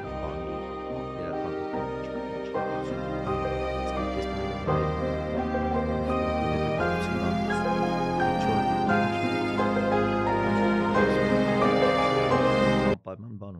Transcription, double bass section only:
\new Staff \with { instrumentName = "Double bass section" } { \clef bass \time 3/4 \key c \minor \tempo 4 = 86 c,4 c,4 c,4 | c,2. | ees,2. | f,,2. |
aes,,2. | \key aes \lydian c,2. | }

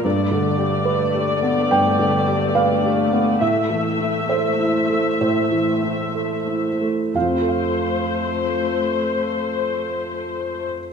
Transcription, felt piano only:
\new Staff \with { instrumentName = "Felt piano" } { \time 4/4 \key f \major \tempo 4 = 65 << { r2 g''4 f''4 | e''4 c''4 c''2 | <f, f c' f' a' f''>1 | } \\ { \tuplet 3/2 { g,8 d8 g'8 b'8 g'8 b8 g,8 d8 g'8 b'8 g'8 b8 } | \tuplet 3/2 { a,8 e8 e'8 a'8 e'8 a8 a,8 e8 e'8 a'8 e'8 a8 } | r1 | } >> }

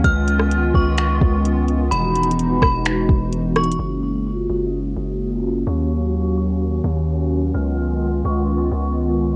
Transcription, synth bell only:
\new Staff \with { instrumentName = "Synth bell" } { \time 4/4 \key fis \major \tempo 4 = 128 eis'''4. cis'''4. r4 | b''4. b''8 r4. cis'''8 | fis'''4. dis'''4. r4 | cis'''4. cis'''8 r2 |
eis'''4. cis'''4. r4 | }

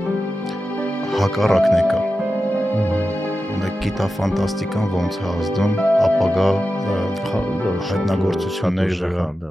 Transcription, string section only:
\new Staff \with { instrumentName = "String section" } { \time 6/8 \key g \mixolydian \tempo 4. = 56 <d b g'>2. | <ees c' aes'>2. | <d b g'>2.~ | <d b g'>2. | }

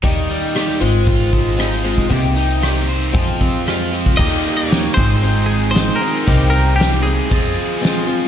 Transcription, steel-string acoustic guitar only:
\new Staff \with { instrumentName = "Steel-string acoustic guitar" } { \time 4/4 \key f \minor \tempo 4 = 116 <ees g bes ees' g'>4 <g bes ees' g'>8 <aes, ees f aes c' f'>4. <f aes c' f'>8 <f aes c' f'>8 | <c ees bes c' g'>4 <ees bes c' g'>4 <f, c f aes c' f'>4 <f aes c' f'>8 <f aes c' f'>8 | <ees bes ees' g'>4 <ees bes ees' g'>8 <f aes c' aes'>8 <f aes c' aes'>4 <f aes c' aes'>8 <f aes c' aes'>8 | <c ees bes c' g'>4 <ees bes c' g'>8 <bes c' g'>8 <f aes c' f'>4 <f aes c' f'>8 <f aes c' f'>8 | }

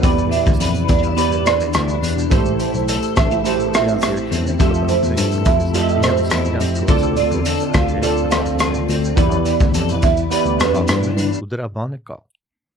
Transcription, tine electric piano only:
\new Staff \with { instrumentName = "Tine electric piano" } { \clef bass \time 4/4 \key e \phrygian \tempo 4 = 105 e,8. d,16 f,8 e,4. d,8 e,8 | a,,8. b,,8 r16 a,,2 e,8 | f,8. e,16 g,8 f,4. e,8 f,8 | d,8. e,8 r16 d,2 d,8 |
e,8. d,16 f,8 e,8 r16 d,16 e,16 f,16 g,8 g,16 r16 | }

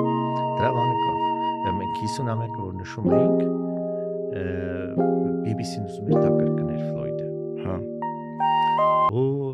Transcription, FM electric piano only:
\new Staff \with { instrumentName = "FM electric piano" } { \time 4/4 \key ees \major \tempo 4 = 79 << { r1 | r1 | r2 r8 bes''8 g''8 ees''8 | } \\ { <c bes e' gis' dis''>2.~ <c bes e' gis' dis''>8 r8 | <f c' g' aes' ees''>2~ <f c' g' aes' ees''>8 <f c' g' aes' f''>4. | <ees bes f' g' d''>1 | } >> }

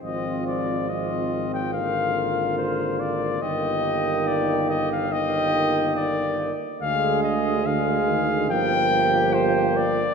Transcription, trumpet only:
\new Staff \with { instrumentName = "Trumpet" } { \time 4/4 \key ees \major \tempo 4 = 71 ees''8 d''8 ees''8. g''16 f''4 c''8 d''8 | ees''4 d''8 ees''16 f''16 ees''4 d''8. r16 | f''8 ees''8 f''4 g''4 c''8 d''8 | }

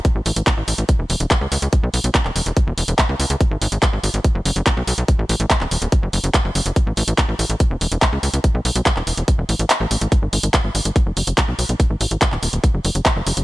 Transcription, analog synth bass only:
\new Staff \with { instrumentName = "Analog synth bass" } { \clef bass \time 4/4 \key gis \phrygian \tempo 4 = 143 r16 a,,16 a,,16 a,,16 r16 a,,16 a,,16 a,,16 r16 e,,16 e,,16 e,,16 r16 cis,16 cis,16 cis,16 | r16 b,,16 b,,16 b,,16 r16 e,,16 e,,16 e,,16 r16 e,,16 e,,16 e,,16 r16 cis,16 cis,16 cis,16 | r16 gis,,16 gis,,16 gis,,16 r16 gis,,16 gis,,16 gis,,16 r16 fis,,16 fis,,16 fis,,16 r16 b,,16 b,,16 b,,16 | r16 a,,16 a,,16 a,,16 r16 dis,,16 dis,,16 dis,,16 r16 fis,,16 fis,,16 fis,,16 r16 fis,,16 fis,,16 fis,,16 |
r16 a,,16 a,,16 a,,16 r16 a,,16 a,,16 a,,16 r16 e,,16 e,,16 e,,16 r16 cis,16 cis,16 cis,16 | r16 b,,16 b,,16 b,,16 r16 e,,16 e,,16 e,,16 r16 e,,16 a,,16 a,,16 r16 a,,16 a,,16 a,,16 | r16 gis,,16 gis,,16 gis,,16 r16 gis,,16 gis,,16 gis,,16 r16 fis,,16 fis,,16 fis,,16 r16 b,,16 b,,16 b,,16 | r16 a,,16 a,,16 a,,16 r16 dis,,16 dis,,16 dis,,16 r16 fis,,16 fis,,16 fis,,16 r16 fis,,16 fis,,16 fis,,16 | }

